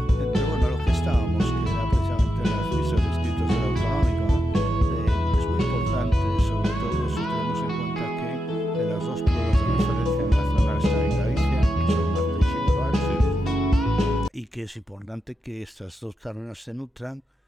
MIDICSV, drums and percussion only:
0, 0, Header, 1, 2, 480
1, 0, Start_track
1, 0, Tempo, 524476
1, 801, Time_signature, 4, 2, 24, 8
1, 13069, End_track
2, 0, Start_track
2, 0, Title_t, "Drums"
2, 79, Note_on_c, 9, 42, 71
2, 83, Note_on_c, 9, 36, 77
2, 171, Note_off_c, 9, 42, 0
2, 175, Note_off_c, 9, 36, 0
2, 318, Note_on_c, 9, 38, 84
2, 322, Note_on_c, 9, 42, 78
2, 409, Note_off_c, 9, 38, 0
2, 414, Note_off_c, 9, 42, 0
2, 563, Note_on_c, 9, 36, 72
2, 563, Note_on_c, 9, 42, 67
2, 654, Note_off_c, 9, 36, 0
2, 655, Note_off_c, 9, 42, 0
2, 802, Note_on_c, 9, 42, 65
2, 803, Note_on_c, 9, 36, 89
2, 893, Note_off_c, 9, 42, 0
2, 894, Note_off_c, 9, 36, 0
2, 1038, Note_on_c, 9, 42, 62
2, 1041, Note_on_c, 9, 36, 80
2, 1130, Note_off_c, 9, 42, 0
2, 1133, Note_off_c, 9, 36, 0
2, 1279, Note_on_c, 9, 38, 95
2, 1287, Note_on_c, 9, 42, 73
2, 1371, Note_off_c, 9, 38, 0
2, 1379, Note_off_c, 9, 42, 0
2, 1524, Note_on_c, 9, 42, 66
2, 1615, Note_off_c, 9, 42, 0
2, 1763, Note_on_c, 9, 36, 80
2, 1764, Note_on_c, 9, 42, 83
2, 1854, Note_off_c, 9, 36, 0
2, 1855, Note_off_c, 9, 42, 0
2, 2001, Note_on_c, 9, 42, 72
2, 2005, Note_on_c, 9, 36, 71
2, 2092, Note_off_c, 9, 42, 0
2, 2096, Note_off_c, 9, 36, 0
2, 2239, Note_on_c, 9, 38, 90
2, 2243, Note_on_c, 9, 42, 76
2, 2330, Note_off_c, 9, 38, 0
2, 2335, Note_off_c, 9, 42, 0
2, 2486, Note_on_c, 9, 42, 66
2, 2578, Note_off_c, 9, 42, 0
2, 2720, Note_on_c, 9, 42, 67
2, 2723, Note_on_c, 9, 36, 88
2, 2811, Note_off_c, 9, 42, 0
2, 2815, Note_off_c, 9, 36, 0
2, 2962, Note_on_c, 9, 42, 66
2, 3053, Note_off_c, 9, 42, 0
2, 3201, Note_on_c, 9, 38, 86
2, 3209, Note_on_c, 9, 42, 64
2, 3293, Note_off_c, 9, 38, 0
2, 3301, Note_off_c, 9, 42, 0
2, 3446, Note_on_c, 9, 42, 69
2, 3538, Note_off_c, 9, 42, 0
2, 3684, Note_on_c, 9, 38, 31
2, 3685, Note_on_c, 9, 36, 84
2, 3686, Note_on_c, 9, 42, 87
2, 3776, Note_off_c, 9, 36, 0
2, 3776, Note_off_c, 9, 38, 0
2, 3778, Note_off_c, 9, 42, 0
2, 3925, Note_on_c, 9, 42, 71
2, 3927, Note_on_c, 9, 36, 71
2, 4017, Note_off_c, 9, 42, 0
2, 4018, Note_off_c, 9, 36, 0
2, 4162, Note_on_c, 9, 38, 84
2, 4166, Note_on_c, 9, 42, 76
2, 4253, Note_off_c, 9, 38, 0
2, 4258, Note_off_c, 9, 42, 0
2, 4406, Note_on_c, 9, 36, 89
2, 4409, Note_on_c, 9, 42, 71
2, 4497, Note_off_c, 9, 36, 0
2, 4500, Note_off_c, 9, 42, 0
2, 4643, Note_on_c, 9, 42, 67
2, 4644, Note_on_c, 9, 36, 90
2, 4734, Note_off_c, 9, 42, 0
2, 4736, Note_off_c, 9, 36, 0
2, 4882, Note_on_c, 9, 42, 61
2, 4883, Note_on_c, 9, 36, 90
2, 4973, Note_off_c, 9, 42, 0
2, 4975, Note_off_c, 9, 36, 0
2, 5117, Note_on_c, 9, 38, 86
2, 5125, Note_on_c, 9, 42, 67
2, 5208, Note_off_c, 9, 38, 0
2, 5216, Note_off_c, 9, 42, 0
2, 5363, Note_on_c, 9, 42, 66
2, 5454, Note_off_c, 9, 42, 0
2, 5604, Note_on_c, 9, 36, 85
2, 5607, Note_on_c, 9, 42, 79
2, 5695, Note_off_c, 9, 36, 0
2, 5699, Note_off_c, 9, 42, 0
2, 5842, Note_on_c, 9, 42, 80
2, 5845, Note_on_c, 9, 36, 73
2, 5933, Note_off_c, 9, 42, 0
2, 5936, Note_off_c, 9, 36, 0
2, 6080, Note_on_c, 9, 38, 95
2, 6084, Note_on_c, 9, 42, 74
2, 6171, Note_off_c, 9, 38, 0
2, 6176, Note_off_c, 9, 42, 0
2, 6328, Note_on_c, 9, 42, 72
2, 6419, Note_off_c, 9, 42, 0
2, 8485, Note_on_c, 9, 36, 101
2, 8485, Note_on_c, 9, 49, 87
2, 8576, Note_off_c, 9, 49, 0
2, 8577, Note_off_c, 9, 36, 0
2, 8722, Note_on_c, 9, 42, 63
2, 8724, Note_on_c, 9, 36, 94
2, 8813, Note_off_c, 9, 42, 0
2, 8815, Note_off_c, 9, 36, 0
2, 8959, Note_on_c, 9, 38, 96
2, 8967, Note_on_c, 9, 42, 73
2, 9051, Note_off_c, 9, 38, 0
2, 9059, Note_off_c, 9, 42, 0
2, 9200, Note_on_c, 9, 42, 75
2, 9291, Note_off_c, 9, 42, 0
2, 9440, Note_on_c, 9, 38, 31
2, 9442, Note_on_c, 9, 42, 87
2, 9444, Note_on_c, 9, 36, 85
2, 9532, Note_off_c, 9, 38, 0
2, 9534, Note_off_c, 9, 42, 0
2, 9535, Note_off_c, 9, 36, 0
2, 9682, Note_on_c, 9, 42, 84
2, 9686, Note_on_c, 9, 36, 87
2, 9773, Note_off_c, 9, 42, 0
2, 9778, Note_off_c, 9, 36, 0
2, 9919, Note_on_c, 9, 38, 93
2, 9924, Note_on_c, 9, 42, 78
2, 10011, Note_off_c, 9, 38, 0
2, 10015, Note_off_c, 9, 42, 0
2, 10164, Note_on_c, 9, 42, 82
2, 10256, Note_off_c, 9, 42, 0
2, 10402, Note_on_c, 9, 42, 81
2, 10494, Note_off_c, 9, 42, 0
2, 10641, Note_on_c, 9, 42, 70
2, 10644, Note_on_c, 9, 36, 84
2, 10733, Note_off_c, 9, 42, 0
2, 10735, Note_off_c, 9, 36, 0
2, 10878, Note_on_c, 9, 38, 93
2, 10886, Note_on_c, 9, 42, 82
2, 10970, Note_off_c, 9, 38, 0
2, 10978, Note_off_c, 9, 42, 0
2, 11122, Note_on_c, 9, 42, 76
2, 11214, Note_off_c, 9, 42, 0
2, 11363, Note_on_c, 9, 36, 101
2, 11365, Note_on_c, 9, 42, 85
2, 11454, Note_off_c, 9, 36, 0
2, 11456, Note_off_c, 9, 42, 0
2, 11602, Note_on_c, 9, 42, 83
2, 11604, Note_on_c, 9, 36, 91
2, 11693, Note_off_c, 9, 42, 0
2, 11696, Note_off_c, 9, 36, 0
2, 11837, Note_on_c, 9, 38, 103
2, 11841, Note_on_c, 9, 42, 78
2, 11928, Note_off_c, 9, 38, 0
2, 11933, Note_off_c, 9, 42, 0
2, 12082, Note_on_c, 9, 36, 96
2, 12085, Note_on_c, 9, 42, 77
2, 12173, Note_off_c, 9, 36, 0
2, 12176, Note_off_c, 9, 42, 0
2, 12319, Note_on_c, 9, 42, 77
2, 12411, Note_off_c, 9, 42, 0
2, 12559, Note_on_c, 9, 42, 68
2, 12560, Note_on_c, 9, 36, 87
2, 12650, Note_off_c, 9, 42, 0
2, 12652, Note_off_c, 9, 36, 0
2, 12797, Note_on_c, 9, 38, 87
2, 12805, Note_on_c, 9, 42, 72
2, 12888, Note_off_c, 9, 38, 0
2, 12896, Note_off_c, 9, 42, 0
2, 13039, Note_on_c, 9, 42, 78
2, 13069, Note_off_c, 9, 42, 0
2, 13069, End_track
0, 0, End_of_file